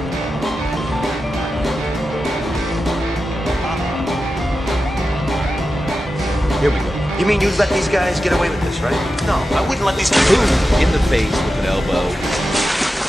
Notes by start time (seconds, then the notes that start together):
Already playing: D2 A4
0.00 F2 C3
0.12 D2 D3 A3 D4, kick, crash
0.28 D3 A3
0.35 kick
0.42 D2 D3 A3 C6, snare, crash
0.57 D2 D3 A3 D4
0.62 A5
0.72 D2 D3 A3, kick, crash
0.77 C6
0.88 C3 D3 A3
0.92 A5
1.03 D2 D3 A3 D4, snare, crash
1.07 G5
1.18 C2 D3 A3
1.24 D5
1.33 D2 D3 A3 D4, kick, crash
1.37 G5
1.48 D2 D3 A3
1.53 D5, kick
1.63 D2 D3 A3, snare, crash
1.67 C5
1.78 D2 D3 A3 D4
1.83 A4
1.94 D2 D3 A3 C5, kick, crash
2.09 D2 D3 A3
2.13 A4
2.23 A2 D3 A3 D4 G4, snare, crash
2.38 B1 D3 A3, snare
2.43 E4
2.55 A1 A2 E3 A3, kick, crash
2.70 A2 E3
2.78 kick
2.85 A1 A2 E3, snare, crash
3.00 A1 A2 E3 A3
3.15 A1 A2 E3, kick, crash
3.30 G2 A2 E3
3.45 E1 A2 E3 A3, snare, crash
3.61 F1 F2 C3 F3 G5, kick
3.75 F1 F2 C3 F3 F5, crash
3.90 F1 F2 C3
3.95 E5
3.99 kick
4.06 F1 F2 C3, snare, crash
4.10 G5
4.20 F1 F2 C3 F3
4.26 G5
4.37 F1 F2 C3 F5, kick, crash
4.52 F1 F2 C3 E5
4.67 C2 F2 C3 F3 G5, snare, crash
4.82 F#1 F2 C3 G5
4.97 G1 G2 D3 G3 E5, kick, crash
5.15 G2 D3 E5
5.20 kick
5.27 G1 G2 D3 G5, snare, crash
5.43 G1 G2 D3 G3 G5
5.58 G1 G2 D3 E5, kick, crash
5.73 F2 G2 D3 E5
5.88 G1 G2 D3 G3, snare, crash
5.92 G5
6.04 F1 G2 D3 B4
6.19 G1 G2 D3 G3, kick, crash
6.34 G1 G2 D3
6.42 kick
6.49 G1 G2 D3, snare, crash
6.63 G1 G2 D3 G3
6.79 G1 G2 D3, kick, crash
6.94 G1 G2 D3
7.09 G2 D3 G3
7.25 G2 D3
7.40 G1 G2 D3 G3, kick, crash
7.55 G1 G2 D3 G3
7.70 G1 G2 D3 G3, snare, open hi-hat
7.85 G2 D3 G3 D4 D5, kick
7.93 kick
8.00 G1 G2 D3 G3 D4 D5, kick, open hi-hat
8.16 G2 D3 G3, kick
8.31 F1 G2 D3 F3 G3 F4, snare, open hi-hat
8.38 G3 G4
8.46 G1 G2 D3 G3
8.61 E1 E2 B2 E3 E4, kick, open hi-hat
8.76 E1 E2 B2 E3 E4
8.91 E1 E2 B2 E3, snare, open hi-hat
9.06 E2 B2 E3 D4 D5, kick
9.14 kick
9.21 E1 E2 B2 E3 E4, kick, open hi-hat
9.29 C4 C5
9.36 E1 E2 B2 E3 B3 B4, kick
9.50 E1 E2 B2 E3, snare, open hi-hat
9.66 C2 C3 G3 C4, kick
9.81 C2 C3 G3 C4, open hi-hat
9.96 C2 C3 G3 C4
10.11 C2 C3 G3 C4, snare, open hi-hat
10.26 C3 G3 C4 C5, kick
10.34 kick
10.41 C2 C3 G3 C4 C5, kick, open hi-hat
10.56 C3 G3 C4 D4 D5, kick
10.71 A1 C3 E3 G3 C4 E4, snare, open hi-hat
10.80 G3 G4
10.87 C2 C3 G3 C4
11.01 C2 C3 E3 G3 C4 E4, kick, open hi-hat
11.17 C2 C3 E3 G3 C4 E4
11.32 C2 C3 G3 C4, snare, open hi-hat
11.47 C3 G3 C4 D4 D5, kick
11.55 kick
11.62 C2 C3 E3 G3 C4 E4, kick, open hi-hat
11.72 C4 C5
11.77 C2 C3 G3 B3 C4 B4, kick
11.92 C2 C3 G3 C4, snare, open hi-hat
12.07 F1 C3 G3 C4
12.22 G1 G2 D3 G3 G4, kick, crash
12.38 G1 G2 D3 G3
12.52 G1 G2 D3 G3 G4, snare, open hi-hat